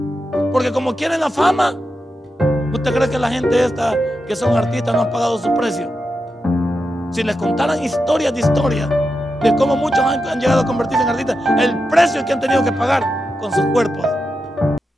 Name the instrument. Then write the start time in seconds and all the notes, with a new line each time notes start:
felt piano
Already playing: E2 D3 G3 B3
0.33 G2 D5
1.38 A#3 D4 G4
2.40 D2 C5
2.90 A#4
3.43 A#3 D4 G4 A#4
3.92 C5
4.44 A#2 D5
4.94 D#5
5.43 A#3 D4 F4 F5
6.44 F2
7.42 A#3 D4 F4 F5
7.93 D5
8.42 D2 D5
8.91 D5
9.41 A3 D4 F4 F5
9.92 G5
10.46 A1
10.94 A5
11.46 A3 D4 F4 G5
11.97 F5
12.48 G5
12.53 G2
13.01 A5
13.52 D3 A#3 G4 G5
14.04 D#5
14.57 D5
14.61 D2